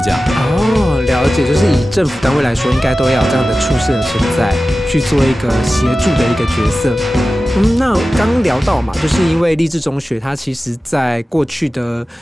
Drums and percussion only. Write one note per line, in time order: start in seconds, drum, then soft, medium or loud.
0.09 snare soft
0.09 closed hi-hat medium
0.26 kick medium
0.26 snare loud
0.26 closed hi-hat medium
0.58 snare soft
0.58 closed hi-hat medium
0.75 kick medium
0.75 closed hi-hat medium
1.07 snare soft
1.07 closed hi-hat medium
1.24 kick medium
1.24 snare loud
1.24 closed hi-hat medium
1.56 snare soft
1.56 closed hi-hat medium
1.73 kick medium
1.73 closed hi-hat medium
2.05 snare soft
2.05 closed hi-hat medium
2.23 kick medium
2.23 snare medium
2.23 closed hi-hat medium
2.55 snare soft
2.55 closed hi-hat soft
2.72 kick medium
2.72 closed hi-hat medium
3.03 snare soft
3.03 closed hi-hat medium
3.21 kick medium
3.21 snare loud
3.21 closed hi-hat medium
3.52 snare soft
3.52 closed hi-hat medium
3.70 kick medium
3.70 snare soft
3.70 closed hi-hat medium
4.02 snare soft
4.02 closed hi-hat medium
4.19 kick medium
4.19 snare loud
4.19 closed hi-hat medium
4.51 snare soft
4.51 closed hi-hat medium
4.68 kick medium
4.68 snare soft
4.68 closed hi-hat medium
5.00 snare soft
5.00 closed hi-hat medium
5.18 kick medium
5.18 snare loud
5.18 closed hi-hat medium
5.50 snare soft
5.50 closed hi-hat medium
5.67 kick medium
5.67 closed hi-hat medium
5.99 snare soft
5.99 closed hi-hat medium
6.16 kick medium
6.16 snare loud
6.16 closed hi-hat medium
6.48 snare soft
6.48 closed hi-hat medium
6.65 kick medium
6.65 snare soft
6.65 closed hi-hat medium
6.97 snare soft
6.97 closed hi-hat medium
7.15 kick medium
7.15 snare loud
7.15 closed hi-hat medium
7.46 snare soft
7.46 closed hi-hat medium
7.64 kick medium
7.64 closed hi-hat medium
7.95 snare soft
7.95 closed hi-hat medium
8.13 kick medium
8.13 snare medium
8.13 closed hi-hat medium
8.44 snare soft
8.44 closed hi-hat medium
8.62 kick medium
8.62 snare soft
8.62 closed hi-hat medium
8.93 snare soft
8.93 closed hi-hat medium
9.11 kick medium
9.11 snare loud
9.11 closed hi-hat medium